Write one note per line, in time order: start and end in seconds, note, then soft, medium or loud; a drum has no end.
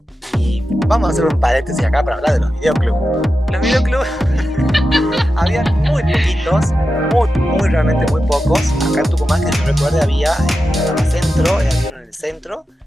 0.33 1.05 C3 medium
0.33 0.47 D#3 medium
0.33 0.47 G3 medium
0.33 0.48 A#3 medium
0.33 0.48 C4 medium
0.33 0.48 D4 medium
0.33 1.05 D#4 medium
0.33 1.05 D5 medium
0.33 1.05 A#5 medium
0.33 kick loud
0.69 1.03 D#3 medium
0.69 1.03 G3 medium
0.69 1.03 A#3 medium
0.69 1.03 C4 medium
0.69 1.03 D#4 medium
0.82 kick loud
1.05 1.28 D#3 loud
1.05 1.28 F3 medium
1.05 1.28 G#3 medium
1.05 1.28 C4 medium
1.05 1.28 D#4 loud
1.05 2.26 F4 medium
1.05 2.26 D#5 medium
1.05 2.26 G#5 medium
1.30 kick loud
1.67 1.89 D#3 medium
1.67 1.89 F3 medium
1.67 1.89 G#3 medium
1.67 1.89 C4 medium
1.67 1.89 D#4 medium
1.79 kick loud
2.27 2.41 D#3 medium
2.27 2.41 G3 medium
2.27 2.41 A#3 medium
2.27 2.41 C4 medium
2.27 2.42 D#4 medium
2.27 4.91 D#4 medium
2.27 4.19 C5 medium
2.27 4.19 G5 medium
2.27 kick loud
2.63 2.97 D#3 medium
2.63 2.97 G3 medium
2.63 2.97 A#3 medium
2.63 2.97 C4 medium
2.63 2.97 F4 medium
2.76 kick loud
3.00 3.22 D#3 medium
3.00 3.22 G3 medium
3.00 3.22 A#3 medium
3.00 3.22 C4 medium
3.00 3.22 D#4 loud
3.24 kick loud
3.48 kick medium
3.61 3.83 D#3 medium
3.61 3.83 G3 medium
3.61 3.83 A#3 medium
3.61 3.83 C4 medium
3.61 3.83 D#4 medium
3.72 kick loud
4.20 4.30 C2 medium
4.20 4.35 D#3 medium
4.20 4.35 G3 medium
4.20 4.35 A#3 medium
4.20 4.35 C4 medium
4.20 4.35 D4 medium
4.20 4.92 D5 medium
4.20 4.93 A#5 medium
4.20 kick loud
4.57 4.89 C2 medium
4.57 4.90 D#3 medium
4.57 4.90 G3 medium
4.57 4.91 A#3 medium
4.57 4.91 C4 medium
4.57 4.91 D#4 medium
4.69 kick loud
4.93 5.15 D#3 medium
4.93 5.15 F3 medium
4.93 5.15 G#3 medium
4.93 5.15 C4 medium
4.93 5.15 D#4 loud
4.93 6.13 F4 medium
4.93 6.13 D#5 medium
4.93 6.13 G#5 medium
5.17 kick loud
5.41 5.51 F2 medium
5.53 5.63 F1 medium
5.53 5.76 D#3 medium
5.53 5.76 F3 medium
5.53 5.76 G#3 medium
5.53 5.76 C4 medium
5.53 5.76 D#4 medium
5.66 kick loud
5.79 5.97 D3 loud
6.03 6.11 D#2 loud
6.13 6.28 D#3 medium
6.13 6.28 G3 medium
6.13 6.28 A#3 medium
6.13 6.28 C4 medium
6.13 8.06 D#4 medium
6.13 6.28 D#4 medium
6.13 8.06 C5 medium
6.13 8.06 G5 medium
6.13 kick loud
6.50 6.82 D#2 medium
6.50 6.84 D#3 medium
6.50 6.84 G3 medium
6.50 6.84 A#3 medium
6.50 6.84 C4 medium
6.50 6.84 F4 medium
6.63 kick loud
6.86 7.08 D#3 medium
6.86 7.09 G3 medium
6.86 7.09 A#3 medium
6.86 7.09 C4 medium
6.86 7.09 D#4 loud
7.11 kick loud
7.35 7.45 C2 medium
7.35 7.46 D#3 medium
7.35 7.46 G3 medium
7.35 7.46 A#3 medium
7.35 7.46 C4 medium
7.35 7.46 F4 medium
7.35 kick medium
7.48 7.70 D#3 medium
7.48 7.70 G3 medium
7.48 7.70 A#3 medium
7.48 7.70 C4 medium
7.48 7.70 D#4 medium
7.48 muted fingered electric bass stroke soft
7.59 7.69 C2 medium
7.59 kick loud
7.72 8.03 A#1 medium
7.83 8.05 D#3 medium
7.83 8.05 G3 medium
7.83 8.05 A#3 medium
7.83 8.05 C4 medium
7.83 8.05 D#4 loud
8.07 8.17 C2 medium
8.07 8.22 D#3 medium
8.07 8.22 G3 medium
8.07 8.22 A#3 medium
8.07 8.22 C4 medium
8.07 8.22 D4 medium
8.07 8.79 D#4 medium
8.07 8.79 D5 medium
8.07 8.79 A#5 medium
8.07 kick loud
8.07 closed hi-hat medium
8.32 open hi-hat loud
8.44 8.76 C2 medium
8.44 8.77 D#3 medium
8.44 8.77 G3 medium
8.44 8.78 A#3 medium
8.44 8.78 C4 medium
8.44 8.78 D#4 medium
8.56 kick loud
8.56 clap loud
8.56 closed hi-hat medium
8.69 open hi-hat medium
8.80 9.02 D#3 loud
8.80 9.02 F3 medium
8.80 9.02 G#3 medium
8.80 9.02 C4 medium
8.80 9.03 D#4 loud
8.80 10.00 F4 medium
8.80 10.00 D#5 medium
8.80 10.00 G#5 medium
8.80 open hi-hat loud
8.93 closed hi-hat medium
9.04 kick loud
9.04 closed hi-hat medium
9.17 closed hi-hat medium
9.29 9.38 F2 medium
9.29 open hi-hat loud
9.41 9.50 F1 medium
9.41 9.63 D#3 medium
9.41 9.63 F3 medium
9.41 9.63 G#3 medium
9.41 9.63 C4 medium
9.41 9.63 D#4 medium
9.53 kick loud
9.53 clap loud
9.53 closed hi-hat medium
9.66 9.84 D3 loud
9.66 closed hi-hat soft
9.77 open hi-hat loud
9.90 9.99 D#2 medium
10.01 10.16 D#3 medium
10.01 10.16 G3 medium
10.01 10.16 A#3 medium
10.01 10.16 C4 medium
10.01 11.90 D#4 medium
10.01 10.16 D#4 medium
10.01 11.90 C5 medium
10.01 11.90 G5 medium
10.01 kick loud
10.01 closed hi-hat medium
10.26 open hi-hat loud
10.38 10.70 D#2 medium
10.38 10.71 D#3 medium
10.38 10.71 G3 medium
10.38 10.71 A#3 medium
10.38 10.71 C4 medium
10.38 10.71 F4 medium
10.50 kick loud
10.50 clap loud
10.50 closed hi-hat medium
10.74 10.96 D#3 medium
10.74 10.96 G3 medium
10.74 10.96 A#3 medium
10.74 10.96 C4 medium
10.74 10.96 D#4 loud
10.74 open hi-hat loud
10.87 closed hi-hat medium
10.98 11.17 A#1 medium
10.98 kick loud
10.98 clap soft
10.98 closed hi-hat medium
11.11 closed hi-hat medium
11.22 11.32 D#2 medium
11.22 kick medium
11.22 open hi-hat loud
11.35 11.44 D#2 medium
11.35 11.57 D#3 medium
11.35 11.57 G3 medium
11.35 11.57 A#3 medium
11.35 11.57 C4 medium
11.35 11.57 D#4 medium
11.46 kick loud
11.46 clap loud
11.46 closed hi-hat medium
11.59 11.68 A#1 medium
11.59 closed hi-hat soft
11.71 11.81 A#1 loud
11.71 open hi-hat loud